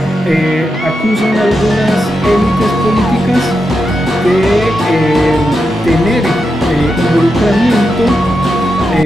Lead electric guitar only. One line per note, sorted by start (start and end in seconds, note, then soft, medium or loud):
0.75 1.29 C#6 loud
1.32 1.50 A#5 loud
1.70 1.88 A5 loud
1.88 2.04 F#5 medium
2.04 2.22 E5 medium
2.23 2.38 C#5 loud
2.39 3.11 C#5 loud
3.35 3.51 F#5 loud
3.51 3.88 E5 loud
3.88 4.23 F#5 medium
4.26 4.60 E5 loud
4.62 4.79 C#5 medium
4.80 5.50 A4 loud
6.25 6.44 F#5 medium
6.44 6.78 E5 medium
6.82 7.16 F#5 medium
7.18 7.34 E5 medium
7.52 7.70 A5 medium
7.69 7.89 F#5 loud
7.89 8.07 E5 medium
8.09 8.25 C#5 loud
8.28 8.97 C#5 medium